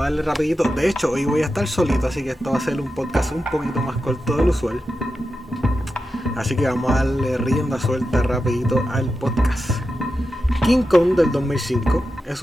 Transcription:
0.64 taiko rim medium
0.64 taiko medium
0.64 taiko high medium
0.64 high woodblock soft
0.96 taiko rim medium
0.96 high woodblock soft
1.14 taiko high soft
1.14 high woodblock soft
1.27 taiko low-mid medium
1.27 taiko high medium
1.27 high woodblock soft
1.47 taiko low-mid medium
1.60 taiko low-mid medium
1.60 high woodblock soft
1.78 taiko low-mid medium
1.78 taiko high soft
1.78 high woodblock soft
1.90 taiko medium
1.90 taiko high medium
1.90 high woodblock soft
2.41 taiko high soft
2.53 taiko high medium
2.53 high woodblock soft
2.72 taiko high soft
2.86 high woodblock soft
3.03 taiko high soft
3.03 high woodblock soft
3.15 taiko rim medium
3.15 taiko medium
3.15 taiko high medium
3.15 high woodblock soft
3.46 taiko rim medium
3.46 high woodblock soft
3.64 taiko high soft
3.64 high woodblock soft
3.76 taiko mid medium
3.76 taiko high medium
3.76 high woodblock soft
3.96 taiko mid medium
4.08 taiko mid medium
4.08 high woodblock soft
4.27 taiko mid medium
4.27 taiko high soft
4.27 high woodblock soft
4.38 taiko medium
4.38 taiko high medium
4.38 high woodblock soft
4.71 high woodblock soft
4.89 taiko high soft
4.89 high woodblock soft
5.01 taiko high medium
5.01 high woodblock soft
5.19 taiko high soft
5.33 high woodblock soft
5.52 taiko high medium
5.52 high woodblock soft
5.63 taiko medium
5.63 taiko low-mid medium
5.63 taiko high medium
5.63 high woodblock soft
5.96 taiko rim medium
5.96 high woodblock soft
6.14 taiko high medium
6.14 high woodblock soft
6.25 taiko low-mid medium
6.25 taiko high medium
6.25 high woodblock soft
6.46 taiko low-mid medium
6.58 taiko low-mid medium
6.58 high woodblock soft
6.75 taiko high soft
6.75 high woodblock soft
6.88 taiko medium
6.88 taiko low-mid medium
6.88 taiko high medium
6.88 high woodblock soft
7.19 taiko low-mid medium
7.19 high woodblock soft
7.39 taiko low-mid medium
7.39 taiko high medium
7.39 high woodblock soft
7.51 taiko low-mid medium
7.51 taiko high medium
7.51 high woodblock soft
7.69 taiko high soft
7.83 taiko low-mid medium
7.83 high woodblock soft
8.01 taiko high medium
8.01 high woodblock soft
8.13 taiko medium
8.13 taiko low-mid medium
8.13 taiko mid medium
8.13 taiko high medium
8.13 high woodblock soft
8.33 taiko low-mid medium
8.33 taiko mid medium
8.44 taiko low-mid medium
8.44 taiko mid medium
8.44 high woodblock soft
8.64 taiko low-mid medium
8.64 taiko mid medium
8.64 taiko high soft
8.64 high woodblock soft
8.75 taiko low-mid medium
8.75 taiko mid medium
8.75 taiko high medium
8.75 high woodblock soft
8.94 taiko low-mid medium
8.94 taiko mid medium
9.07 taiko low-mid medium
9.07 taiko mid medium
9.25 taiko low-mid medium
9.25 taiko mid medium
9.25 taiko high soft
9.25 high woodblock soft
9.38 taiko medium
9.38 taiko high medium
9.38 high woodblock soft
9.69 taiko low-mid medium
9.69 taiko mid medium
9.69 high woodblock soft
9.88 taiko high soft
9.88 high woodblock soft
10.00 taiko high medium
10.00 high woodblock medium
10.19 taiko high soft
10.32 high woodblock soft
10.50 taiko high soft
10.50 high woodblock soft
10.62 taiko rim medium
10.62 taiko medium
10.62 taiko high medium
10.62 high woodblock medium
10.93 taiko rim medium
10.93 high woodblock soft
11.11 taiko high soft
11.11 high woodblock soft
11.24 taiko low-mid medium
11.24 taiko high medium
11.24 high woodblock soft
11.44 taiko low-mid medium
11.55 taiko low-mid medium
11.55 high woodblock soft
11.74 taiko low-mid medium
11.74 taiko high soft
11.74 high woodblock soft
11.86 taiko medium
11.86 taiko high medium
11.86 high woodblock medium

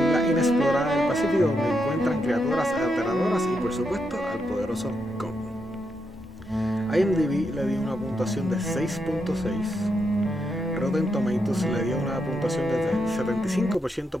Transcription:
0.00 0.31 B3 medium
0.00 0.35 E4 medium
0.36 0.60 B3 medium
0.60 0.86 C#4 medium
0.87 1.12 D4 medium
1.13 1.40 E4 medium
1.41 1.55 A2 medium
1.57 1.70 D4 medium
1.70 1.97 C#4 medium
1.99 2.11 B3 medium
2.13 2.25 A3 medium
2.24 2.50 B3 medium
2.51 2.78 C#4 medium
2.77 3.04 E4 medium
3.05 3.56 F#3 medium
3.05 3.59 F#4 medium
3.59 3.87 B3 medium
3.85 4.14 D4 medium
4.13 4.42 C#4 medium
4.42 4.71 B3 soft
4.72 5.55 A2 soft
4.72 5.86 A3 soft
6.47 6.98 A2 soft
6.47 6.99 A3 medium
7.01 7.29 E3 medium
7.28 7.36 F#3 medium
7.57 7.83 G#3 medium
7.84 8.11 A3 medium
8.10 8.23 A2 medium
8.25 8.38 G#3 medium
8.38 8.64 F#3 medium
8.65 8.78 E3 medium
8.79 8.92 D3 medium
8.92 9.19 E3 medium
9.20 9.46 F#3 medium
9.46 9.72 A3 medium
9.72 10.22 G#2 soft
9.72 10.25 G#3 medium
10.25 10.52 D3 medium
10.51 10.78 E3 medium
10.78 11.05 F#3 medium
11.06 11.34 G#3 medium
11.34 11.48 A2 medium
11.49 11.62 F#3 medium
11.62 11.89 E3 medium
11.88 12.01 D3 medium
12.02 12.15 C#3 medium
12.15 12.41 D3 medium
12.41 12.92 E3 medium
12.92 13.43 A3 medium
13.42 13.69 F#3 medium
13.69 13.74 G#3 medium

